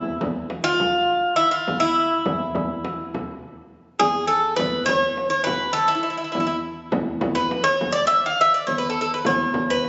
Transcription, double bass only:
0.00 0.18 E2 medium
0.23 1.45 E2 medium
1.68 2.17 E2 medium
2.26 2.51 E2 medium
2.55 3.77 E2 loud
4.01 4.50 E2 medium
4.59 4.84 E2 medium
4.89 6.11 E2 medium
6.35 6.84 E2 medium
6.93 7.17 E2 medium
7.22 8.44 E2 medium
8.68 9.17 E2 medium
9.26 9.50 E2 medium
9.55 9.88 E2 medium

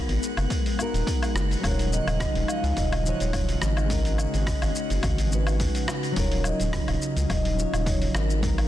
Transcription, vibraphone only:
0.00 1.32 A#4 medium
1.65 1.91 C#5 medium
1.93 2.50 D#5 medium
2.49 2.78 F5 loud
2.78 3.22 D#5 loud
3.21 3.63 C#5 medium
3.62 5.56 D#5 medium
6.19 6.47 C#5 loud
6.46 7.31 D#5 loud
7.32 7.89 D#5 loud
7.88 8.00 C#5 loud
8.16 8.67 A#4 medium

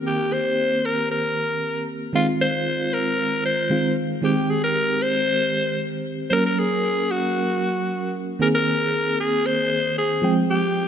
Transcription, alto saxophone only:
0.07 0.34 G4 medium
0.33 0.87 C5 loud
0.85 1.11 A#4 medium
1.11 1.85 A#4 medium
2.16 2.27 F4 medium
2.41 2.95 C5 loud
2.93 3.45 A#4 loud
3.45 3.94 C5 loud
4.25 4.52 G4 medium
4.50 4.63 G#4 medium
4.64 5.04 A#4 medium
5.02 5.80 C5 loud
6.30 6.45 A#4 loud
6.30 6.34 C5 medium
6.46 6.61 A#4 loud
6.59 7.13 G#4 loud
7.11 8.15 F#4 medium
8.41 8.47 A#4 loud
8.55 9.15 A#4 loud
9.20 9.47 G#4 loud
9.46 9.97 C5 loud
9.98 10.34 G#4 medium
10.50 10.87 G4 loud

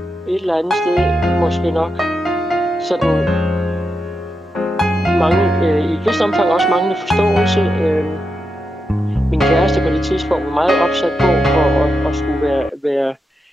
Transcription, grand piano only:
0.00 1.23 G#3 soft
0.00 1.24 C4 soft
0.00 1.25 D#4 medium
0.00 0.68 D#5 medium
0.71 0.96 G#4 medium
0.71 0.98 G#5 medium
0.97 1.22 F4 medium
0.97 1.21 F5 medium
1.22 1.96 F3 soft
1.22 1.96 G#3 soft
1.22 1.96 C4 soft
1.22 1.96 F4 medium
1.22 2.02 F5 medium
1.99 2.24 D#4 medium
1.99 2.26 D#5 medium
2.25 2.50 F4 medium
2.25 2.49 F5 medium
2.50 2.99 F4 medium
2.50 3.04 F5 medium
3.01 3.26 C#4 medium
3.01 3.28 C#5 medium
3.27 4.00 F3 medium
3.27 4.00 G#3 soft
3.27 4.26 C4 medium
3.27 4.26 C5 medium
4.55 4.78 F3 soft
4.55 4.78 G#3 soft
4.55 4.79 C4 soft
4.79 5.05 G#4 medium
4.79 5.07 G#5 medium
5.05 5.31 F4 medium
5.05 5.30 F5 medium
5.31 6.05 F#3 soft
5.31 6.05 A#3 soft
5.31 6.05 C#4 medium
5.31 6.05 F4 medium
5.31 6.04 F5 medium
6.08 6.33 D#4 medium
6.08 6.35 D#5 medium
6.33 6.59 F4 medium
6.33 6.60 F5 medium
6.59 7.08 F#4 medium
6.59 7.12 F#5 loud
7.10 7.35 G#4 medium
7.10 7.37 G#5 medium
7.36 8.09 F#3 medium
7.36 8.10 A#3 soft
7.36 8.10 C#4 medium
7.36 8.35 F#4 medium
7.36 8.35 F#5 medium
9.40 10.14 G#2 medium
9.40 10.13 C#4 medium
9.40 10.13 G#4 medium
9.40 10.14 F5 loud
10.68 11.05 C#4 medium
10.68 11.05 G#4 medium
10.68 11.05 D#5 medium
11.19 11.38 C#4 medium
11.19 11.38 G#4 medium
11.19 11.38 F5 medium
11.44 12.18 G#2 medium
11.44 12.17 C#4 medium
11.44 12.17 G#4 medium
11.44 12.18 F5 medium

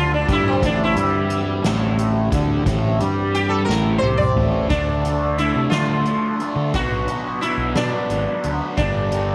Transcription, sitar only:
0.00 0.12 F4 medium
0.14 0.30 D4 medium
0.32 0.48 E4 medium
0.48 0.64 C4 medium
0.65 0.80 D4 medium
0.84 2.47 E4 medium
3.34 3.52 G4 medium
3.49 3.64 A4 medium
3.65 3.98 A#4 medium
3.98 4.18 C5 medium
4.17 4.65 D5 medium
4.69 5.38 D4 medium
5.38 5.69 E4 medium
5.70 6.69 F4 medium
6.75 7.38 F#4 medium
7.41 7.75 E4 medium
7.76 8.48 D4 medium
8.77 9.34 D4 medium

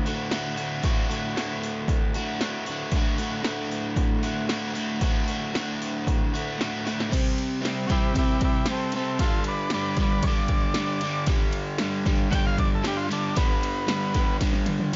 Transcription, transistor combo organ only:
7.87 7.90 F#4 medium
7.91 8.14 E4 medium
7.91 8.16 G4 medium
8.18 8.41 E4 medium
8.18 8.42 G4 medium
8.44 8.67 E4 medium
8.44 8.68 G4 medium
8.71 8.94 C4 medium
8.71 8.95 A4 medium
8.96 9.19 C4 medium
8.96 9.19 A4 medium
9.20 9.44 F4 medium
9.20 9.45 A4 medium
9.47 9.71 B4 medium
9.47 9.72 D5 medium
9.74 9.97 B4 medium
9.74 9.98 D5 loud
10.02 10.24 B4 medium
10.02 10.25 D5 medium
10.23 10.26 C#5 medium
10.23 11.26 D5 loud
12.31 12.34 F#5 medium
12.31 12.46 G5 loud
12.46 12.58 F5 medium
12.59 12.71 D5 loud
12.75 12.85 A4 medium
12.87 12.98 G4 loud
12.97 13.09 F4 medium
13.13 13.37 D4 loud
13.37 14.37 B3 loud

